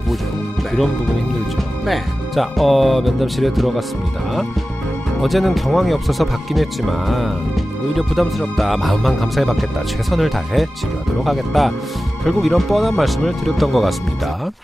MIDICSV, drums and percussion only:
0, 0, Header, 1, 2, 480
1, 0, Start_track
1, 0, Key_signature, -4, "major"
1, 0, Tempo, 500000
1, 1024, Time_signature, 4, 2, 24, 8
1, 13753, End_track
2, 0, Start_track
2, 0, Title_t, "Drums"
2, 66, Note_on_c, 9, 36, 110
2, 71, Note_on_c, 9, 62, 30
2, 73, Note_on_c, 9, 42, 69
2, 162, Note_off_c, 9, 36, 0
2, 167, Note_off_c, 9, 62, 0
2, 169, Note_off_c, 9, 42, 0
2, 201, Note_on_c, 9, 42, 53
2, 297, Note_off_c, 9, 42, 0
2, 308, Note_on_c, 9, 46, 82
2, 312, Note_on_c, 9, 63, 86
2, 404, Note_off_c, 9, 46, 0
2, 408, Note_off_c, 9, 63, 0
2, 429, Note_on_c, 9, 42, 53
2, 525, Note_off_c, 9, 42, 0
2, 550, Note_on_c, 9, 36, 118
2, 562, Note_on_c, 9, 38, 121
2, 646, Note_off_c, 9, 36, 0
2, 658, Note_off_c, 9, 38, 0
2, 674, Note_on_c, 9, 42, 36
2, 770, Note_off_c, 9, 42, 0
2, 793, Note_on_c, 9, 46, 63
2, 796, Note_on_c, 9, 63, 80
2, 796, Note_on_c, 9, 64, 79
2, 889, Note_off_c, 9, 46, 0
2, 892, Note_off_c, 9, 63, 0
2, 892, Note_off_c, 9, 64, 0
2, 919, Note_on_c, 9, 42, 44
2, 1015, Note_off_c, 9, 42, 0
2, 1030, Note_on_c, 9, 36, 108
2, 1030, Note_on_c, 9, 62, 39
2, 1030, Note_on_c, 9, 64, 85
2, 1032, Note_on_c, 9, 42, 82
2, 1126, Note_off_c, 9, 36, 0
2, 1126, Note_off_c, 9, 62, 0
2, 1126, Note_off_c, 9, 64, 0
2, 1128, Note_off_c, 9, 42, 0
2, 1154, Note_on_c, 9, 42, 48
2, 1250, Note_off_c, 9, 42, 0
2, 1270, Note_on_c, 9, 63, 77
2, 1277, Note_on_c, 9, 46, 69
2, 1366, Note_off_c, 9, 63, 0
2, 1373, Note_off_c, 9, 46, 0
2, 1398, Note_on_c, 9, 42, 42
2, 1494, Note_off_c, 9, 42, 0
2, 1512, Note_on_c, 9, 36, 109
2, 1520, Note_on_c, 9, 62, 36
2, 1524, Note_on_c, 9, 38, 122
2, 1608, Note_off_c, 9, 36, 0
2, 1616, Note_off_c, 9, 62, 0
2, 1620, Note_off_c, 9, 38, 0
2, 1636, Note_on_c, 9, 42, 52
2, 1732, Note_off_c, 9, 42, 0
2, 1748, Note_on_c, 9, 62, 46
2, 1757, Note_on_c, 9, 46, 71
2, 1844, Note_off_c, 9, 62, 0
2, 1853, Note_off_c, 9, 46, 0
2, 1880, Note_on_c, 9, 42, 55
2, 1976, Note_off_c, 9, 42, 0
2, 1987, Note_on_c, 9, 36, 111
2, 1995, Note_on_c, 9, 42, 69
2, 2083, Note_off_c, 9, 36, 0
2, 2091, Note_off_c, 9, 42, 0
2, 2125, Note_on_c, 9, 42, 46
2, 2221, Note_off_c, 9, 42, 0
2, 2223, Note_on_c, 9, 46, 78
2, 2233, Note_on_c, 9, 63, 77
2, 2319, Note_off_c, 9, 46, 0
2, 2329, Note_off_c, 9, 63, 0
2, 2342, Note_on_c, 9, 42, 52
2, 2438, Note_off_c, 9, 42, 0
2, 2464, Note_on_c, 9, 36, 111
2, 2465, Note_on_c, 9, 38, 118
2, 2560, Note_off_c, 9, 36, 0
2, 2561, Note_off_c, 9, 38, 0
2, 2584, Note_on_c, 9, 42, 31
2, 2680, Note_off_c, 9, 42, 0
2, 2697, Note_on_c, 9, 46, 64
2, 2710, Note_on_c, 9, 62, 33
2, 2710, Note_on_c, 9, 63, 80
2, 2710, Note_on_c, 9, 64, 75
2, 2793, Note_off_c, 9, 46, 0
2, 2806, Note_off_c, 9, 62, 0
2, 2806, Note_off_c, 9, 63, 0
2, 2806, Note_off_c, 9, 64, 0
2, 2827, Note_on_c, 9, 42, 39
2, 2923, Note_off_c, 9, 42, 0
2, 2945, Note_on_c, 9, 36, 115
2, 2947, Note_on_c, 9, 62, 41
2, 2947, Note_on_c, 9, 64, 92
2, 2949, Note_on_c, 9, 42, 83
2, 3041, Note_off_c, 9, 36, 0
2, 3043, Note_off_c, 9, 62, 0
2, 3043, Note_off_c, 9, 64, 0
2, 3045, Note_off_c, 9, 42, 0
2, 3061, Note_on_c, 9, 42, 44
2, 3157, Note_off_c, 9, 42, 0
2, 3180, Note_on_c, 9, 46, 80
2, 3188, Note_on_c, 9, 62, 39
2, 3188, Note_on_c, 9, 63, 74
2, 3276, Note_off_c, 9, 46, 0
2, 3284, Note_off_c, 9, 62, 0
2, 3284, Note_off_c, 9, 63, 0
2, 3312, Note_on_c, 9, 42, 42
2, 3408, Note_off_c, 9, 42, 0
2, 3424, Note_on_c, 9, 36, 106
2, 3432, Note_on_c, 9, 38, 125
2, 3520, Note_off_c, 9, 36, 0
2, 3528, Note_off_c, 9, 38, 0
2, 3550, Note_on_c, 9, 42, 52
2, 3646, Note_off_c, 9, 42, 0
2, 3668, Note_on_c, 9, 46, 76
2, 3668, Note_on_c, 9, 62, 48
2, 3764, Note_off_c, 9, 46, 0
2, 3764, Note_off_c, 9, 62, 0
2, 3789, Note_on_c, 9, 42, 52
2, 3885, Note_off_c, 9, 42, 0
2, 3900, Note_on_c, 9, 36, 120
2, 3903, Note_on_c, 9, 42, 68
2, 3996, Note_off_c, 9, 36, 0
2, 3999, Note_off_c, 9, 42, 0
2, 4031, Note_on_c, 9, 42, 48
2, 4127, Note_off_c, 9, 42, 0
2, 4138, Note_on_c, 9, 46, 87
2, 4152, Note_on_c, 9, 62, 39
2, 4152, Note_on_c, 9, 63, 84
2, 4234, Note_off_c, 9, 46, 0
2, 4248, Note_off_c, 9, 62, 0
2, 4248, Note_off_c, 9, 63, 0
2, 4260, Note_on_c, 9, 42, 51
2, 4356, Note_off_c, 9, 42, 0
2, 4381, Note_on_c, 9, 36, 123
2, 4385, Note_on_c, 9, 38, 124
2, 4477, Note_off_c, 9, 36, 0
2, 4481, Note_off_c, 9, 38, 0
2, 4495, Note_on_c, 9, 42, 36
2, 4591, Note_off_c, 9, 42, 0
2, 4611, Note_on_c, 9, 46, 60
2, 4634, Note_on_c, 9, 62, 33
2, 4634, Note_on_c, 9, 63, 79
2, 4634, Note_on_c, 9, 64, 69
2, 4707, Note_off_c, 9, 46, 0
2, 4730, Note_off_c, 9, 62, 0
2, 4730, Note_off_c, 9, 63, 0
2, 4730, Note_off_c, 9, 64, 0
2, 4745, Note_on_c, 9, 42, 46
2, 4841, Note_off_c, 9, 42, 0
2, 4857, Note_on_c, 9, 42, 83
2, 4862, Note_on_c, 9, 36, 121
2, 4868, Note_on_c, 9, 62, 41
2, 4868, Note_on_c, 9, 64, 88
2, 4953, Note_off_c, 9, 42, 0
2, 4958, Note_off_c, 9, 36, 0
2, 4964, Note_off_c, 9, 62, 0
2, 4964, Note_off_c, 9, 64, 0
2, 4982, Note_on_c, 9, 42, 49
2, 5078, Note_off_c, 9, 42, 0
2, 5097, Note_on_c, 9, 46, 72
2, 5113, Note_on_c, 9, 62, 32
2, 5113, Note_on_c, 9, 63, 80
2, 5193, Note_off_c, 9, 46, 0
2, 5209, Note_off_c, 9, 62, 0
2, 5209, Note_off_c, 9, 63, 0
2, 5220, Note_on_c, 9, 42, 40
2, 5316, Note_off_c, 9, 42, 0
2, 5337, Note_on_c, 9, 38, 117
2, 5340, Note_on_c, 9, 36, 106
2, 5354, Note_on_c, 9, 62, 36
2, 5433, Note_off_c, 9, 38, 0
2, 5436, Note_off_c, 9, 36, 0
2, 5450, Note_off_c, 9, 62, 0
2, 5455, Note_on_c, 9, 42, 50
2, 5551, Note_off_c, 9, 42, 0
2, 5576, Note_on_c, 9, 46, 68
2, 5576, Note_on_c, 9, 64, 97
2, 5672, Note_off_c, 9, 46, 0
2, 5672, Note_off_c, 9, 64, 0
2, 5697, Note_on_c, 9, 42, 55
2, 5793, Note_off_c, 9, 42, 0
2, 5812, Note_on_c, 9, 42, 72
2, 5817, Note_on_c, 9, 36, 122
2, 5908, Note_off_c, 9, 42, 0
2, 5913, Note_off_c, 9, 36, 0
2, 5935, Note_on_c, 9, 42, 44
2, 6031, Note_off_c, 9, 42, 0
2, 6043, Note_on_c, 9, 46, 90
2, 6075, Note_on_c, 9, 63, 79
2, 6139, Note_off_c, 9, 46, 0
2, 6169, Note_on_c, 9, 42, 52
2, 6171, Note_off_c, 9, 63, 0
2, 6176, Note_on_c, 9, 38, 36
2, 6265, Note_off_c, 9, 42, 0
2, 6272, Note_off_c, 9, 38, 0
2, 6292, Note_on_c, 9, 38, 119
2, 6300, Note_on_c, 9, 36, 120
2, 6313, Note_on_c, 9, 62, 37
2, 6388, Note_off_c, 9, 38, 0
2, 6396, Note_off_c, 9, 36, 0
2, 6409, Note_off_c, 9, 62, 0
2, 6412, Note_on_c, 9, 42, 38
2, 6508, Note_off_c, 9, 42, 0
2, 6522, Note_on_c, 9, 46, 57
2, 6553, Note_on_c, 9, 62, 34
2, 6553, Note_on_c, 9, 63, 68
2, 6553, Note_on_c, 9, 64, 78
2, 6618, Note_off_c, 9, 46, 0
2, 6649, Note_off_c, 9, 62, 0
2, 6649, Note_off_c, 9, 63, 0
2, 6649, Note_off_c, 9, 64, 0
2, 6655, Note_on_c, 9, 42, 40
2, 6751, Note_off_c, 9, 42, 0
2, 6769, Note_on_c, 9, 42, 79
2, 6780, Note_on_c, 9, 36, 103
2, 6788, Note_on_c, 9, 62, 42
2, 6788, Note_on_c, 9, 64, 89
2, 6865, Note_off_c, 9, 42, 0
2, 6876, Note_off_c, 9, 36, 0
2, 6884, Note_off_c, 9, 62, 0
2, 6884, Note_off_c, 9, 64, 0
2, 6892, Note_on_c, 9, 42, 48
2, 6988, Note_off_c, 9, 42, 0
2, 7018, Note_on_c, 9, 62, 37
2, 7018, Note_on_c, 9, 63, 80
2, 7023, Note_on_c, 9, 46, 73
2, 7114, Note_off_c, 9, 62, 0
2, 7114, Note_off_c, 9, 63, 0
2, 7119, Note_off_c, 9, 46, 0
2, 7139, Note_on_c, 9, 42, 42
2, 7235, Note_off_c, 9, 42, 0
2, 7265, Note_on_c, 9, 38, 105
2, 7266, Note_on_c, 9, 36, 114
2, 7361, Note_off_c, 9, 38, 0
2, 7362, Note_off_c, 9, 36, 0
2, 7384, Note_on_c, 9, 42, 48
2, 7480, Note_off_c, 9, 42, 0
2, 7505, Note_on_c, 9, 62, 41
2, 7507, Note_on_c, 9, 46, 78
2, 7601, Note_off_c, 9, 62, 0
2, 7603, Note_off_c, 9, 46, 0
2, 7629, Note_on_c, 9, 42, 59
2, 7725, Note_off_c, 9, 42, 0
2, 7748, Note_on_c, 9, 36, 116
2, 7749, Note_on_c, 9, 62, 31
2, 7755, Note_on_c, 9, 42, 69
2, 7844, Note_off_c, 9, 36, 0
2, 7845, Note_off_c, 9, 62, 0
2, 7851, Note_off_c, 9, 42, 0
2, 7874, Note_on_c, 9, 42, 44
2, 7970, Note_off_c, 9, 42, 0
2, 7986, Note_on_c, 9, 46, 80
2, 7994, Note_on_c, 9, 63, 83
2, 8082, Note_off_c, 9, 46, 0
2, 8090, Note_off_c, 9, 63, 0
2, 8112, Note_on_c, 9, 42, 55
2, 8208, Note_off_c, 9, 42, 0
2, 8228, Note_on_c, 9, 62, 43
2, 8232, Note_on_c, 9, 36, 124
2, 8238, Note_on_c, 9, 38, 122
2, 8324, Note_off_c, 9, 62, 0
2, 8328, Note_off_c, 9, 36, 0
2, 8334, Note_off_c, 9, 38, 0
2, 8355, Note_on_c, 9, 42, 34
2, 8451, Note_off_c, 9, 42, 0
2, 8464, Note_on_c, 9, 46, 61
2, 8473, Note_on_c, 9, 62, 36
2, 8473, Note_on_c, 9, 63, 73
2, 8473, Note_on_c, 9, 64, 78
2, 8560, Note_off_c, 9, 46, 0
2, 8569, Note_off_c, 9, 62, 0
2, 8569, Note_off_c, 9, 63, 0
2, 8569, Note_off_c, 9, 64, 0
2, 8597, Note_on_c, 9, 42, 38
2, 8693, Note_off_c, 9, 42, 0
2, 8705, Note_on_c, 9, 42, 80
2, 8711, Note_on_c, 9, 36, 115
2, 8715, Note_on_c, 9, 64, 87
2, 8801, Note_off_c, 9, 42, 0
2, 8807, Note_off_c, 9, 36, 0
2, 8811, Note_off_c, 9, 64, 0
2, 8826, Note_on_c, 9, 42, 45
2, 8922, Note_off_c, 9, 42, 0
2, 8950, Note_on_c, 9, 46, 64
2, 8951, Note_on_c, 9, 62, 34
2, 8951, Note_on_c, 9, 63, 80
2, 9046, Note_off_c, 9, 46, 0
2, 9047, Note_off_c, 9, 62, 0
2, 9047, Note_off_c, 9, 63, 0
2, 9072, Note_on_c, 9, 42, 43
2, 9168, Note_off_c, 9, 42, 0
2, 9192, Note_on_c, 9, 36, 120
2, 9199, Note_on_c, 9, 38, 120
2, 9288, Note_off_c, 9, 36, 0
2, 9295, Note_off_c, 9, 38, 0
2, 9322, Note_on_c, 9, 42, 51
2, 9418, Note_off_c, 9, 42, 0
2, 9434, Note_on_c, 9, 46, 78
2, 9530, Note_off_c, 9, 46, 0
2, 9555, Note_on_c, 9, 42, 56
2, 9651, Note_off_c, 9, 42, 0
2, 9671, Note_on_c, 9, 36, 118
2, 9679, Note_on_c, 9, 42, 67
2, 9767, Note_off_c, 9, 36, 0
2, 9775, Note_off_c, 9, 42, 0
2, 9804, Note_on_c, 9, 42, 50
2, 9900, Note_off_c, 9, 42, 0
2, 9907, Note_on_c, 9, 46, 87
2, 9922, Note_on_c, 9, 63, 86
2, 10003, Note_off_c, 9, 46, 0
2, 10018, Note_off_c, 9, 63, 0
2, 10023, Note_on_c, 9, 42, 57
2, 10031, Note_on_c, 9, 38, 37
2, 10119, Note_off_c, 9, 42, 0
2, 10127, Note_off_c, 9, 38, 0
2, 10148, Note_on_c, 9, 36, 119
2, 10154, Note_on_c, 9, 38, 113
2, 10161, Note_on_c, 9, 62, 38
2, 10244, Note_off_c, 9, 36, 0
2, 10250, Note_off_c, 9, 38, 0
2, 10257, Note_off_c, 9, 62, 0
2, 10278, Note_on_c, 9, 42, 34
2, 10374, Note_off_c, 9, 42, 0
2, 10381, Note_on_c, 9, 46, 63
2, 10401, Note_on_c, 9, 63, 82
2, 10401, Note_on_c, 9, 64, 72
2, 10477, Note_off_c, 9, 46, 0
2, 10497, Note_off_c, 9, 63, 0
2, 10497, Note_off_c, 9, 64, 0
2, 10516, Note_on_c, 9, 42, 46
2, 10612, Note_off_c, 9, 42, 0
2, 10631, Note_on_c, 9, 36, 112
2, 10632, Note_on_c, 9, 62, 37
2, 10632, Note_on_c, 9, 64, 82
2, 10633, Note_on_c, 9, 42, 72
2, 10727, Note_off_c, 9, 36, 0
2, 10728, Note_off_c, 9, 62, 0
2, 10728, Note_off_c, 9, 64, 0
2, 10729, Note_off_c, 9, 42, 0
2, 10755, Note_on_c, 9, 42, 47
2, 10851, Note_off_c, 9, 42, 0
2, 10874, Note_on_c, 9, 62, 39
2, 10874, Note_on_c, 9, 63, 81
2, 10875, Note_on_c, 9, 46, 73
2, 10970, Note_off_c, 9, 62, 0
2, 10970, Note_off_c, 9, 63, 0
2, 10971, Note_off_c, 9, 46, 0
2, 10990, Note_on_c, 9, 42, 43
2, 11086, Note_off_c, 9, 42, 0
2, 11107, Note_on_c, 9, 36, 114
2, 11111, Note_on_c, 9, 38, 127
2, 11203, Note_off_c, 9, 36, 0
2, 11207, Note_off_c, 9, 38, 0
2, 11237, Note_on_c, 9, 42, 55
2, 11333, Note_off_c, 9, 42, 0
2, 11355, Note_on_c, 9, 46, 71
2, 11356, Note_on_c, 9, 62, 42
2, 11451, Note_off_c, 9, 46, 0
2, 11452, Note_off_c, 9, 62, 0
2, 11471, Note_on_c, 9, 42, 55
2, 11567, Note_off_c, 9, 42, 0
2, 11583, Note_on_c, 9, 36, 111
2, 11588, Note_on_c, 9, 42, 62
2, 11600, Note_on_c, 9, 62, 31
2, 11679, Note_off_c, 9, 36, 0
2, 11684, Note_off_c, 9, 42, 0
2, 11696, Note_off_c, 9, 62, 0
2, 11705, Note_on_c, 9, 42, 50
2, 11801, Note_off_c, 9, 42, 0
2, 11826, Note_on_c, 9, 46, 85
2, 11837, Note_on_c, 9, 63, 75
2, 11922, Note_off_c, 9, 46, 0
2, 11933, Note_off_c, 9, 63, 0
2, 11954, Note_on_c, 9, 42, 55
2, 12050, Note_off_c, 9, 42, 0
2, 12070, Note_on_c, 9, 36, 121
2, 12076, Note_on_c, 9, 62, 38
2, 12083, Note_on_c, 9, 38, 122
2, 12166, Note_off_c, 9, 36, 0
2, 12172, Note_off_c, 9, 62, 0
2, 12179, Note_off_c, 9, 38, 0
2, 12199, Note_on_c, 9, 42, 37
2, 12295, Note_off_c, 9, 42, 0
2, 12314, Note_on_c, 9, 46, 57
2, 12320, Note_on_c, 9, 62, 36
2, 12320, Note_on_c, 9, 63, 75
2, 12320, Note_on_c, 9, 64, 74
2, 12410, Note_off_c, 9, 46, 0
2, 12416, Note_off_c, 9, 62, 0
2, 12416, Note_off_c, 9, 63, 0
2, 12416, Note_off_c, 9, 64, 0
2, 12445, Note_on_c, 9, 42, 44
2, 12541, Note_off_c, 9, 42, 0
2, 12550, Note_on_c, 9, 36, 118
2, 12552, Note_on_c, 9, 42, 70
2, 12552, Note_on_c, 9, 64, 77
2, 12646, Note_off_c, 9, 36, 0
2, 12648, Note_off_c, 9, 42, 0
2, 12648, Note_off_c, 9, 64, 0
2, 12677, Note_on_c, 9, 42, 44
2, 12773, Note_off_c, 9, 42, 0
2, 12788, Note_on_c, 9, 62, 34
2, 12788, Note_on_c, 9, 63, 80
2, 12796, Note_on_c, 9, 46, 67
2, 12884, Note_off_c, 9, 62, 0
2, 12884, Note_off_c, 9, 63, 0
2, 12892, Note_off_c, 9, 46, 0
2, 12915, Note_on_c, 9, 42, 42
2, 13011, Note_off_c, 9, 42, 0
2, 13028, Note_on_c, 9, 36, 114
2, 13036, Note_on_c, 9, 62, 38
2, 13039, Note_on_c, 9, 38, 113
2, 13124, Note_off_c, 9, 36, 0
2, 13132, Note_off_c, 9, 62, 0
2, 13135, Note_off_c, 9, 38, 0
2, 13155, Note_on_c, 9, 42, 50
2, 13251, Note_off_c, 9, 42, 0
2, 13271, Note_on_c, 9, 46, 70
2, 13367, Note_off_c, 9, 46, 0
2, 13396, Note_on_c, 9, 42, 55
2, 13492, Note_off_c, 9, 42, 0
2, 13508, Note_on_c, 9, 36, 118
2, 13519, Note_on_c, 9, 42, 76
2, 13604, Note_off_c, 9, 36, 0
2, 13615, Note_off_c, 9, 42, 0
2, 13640, Note_on_c, 9, 42, 47
2, 13736, Note_off_c, 9, 42, 0
2, 13753, End_track
0, 0, End_of_file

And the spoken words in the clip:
보죠. 네. 그런 부분이 힘들죠. 네. 자, 어, 면담실에 들어갔습니다. 어제는 경황이 없어서 받긴 했지만 오히려 부담스럽다. 마음만 감사해 받겠다. 최선을 다해 치료하도록 하겠다. 결국 이런 뻔한 말씀을 드렸던 것 같습니다.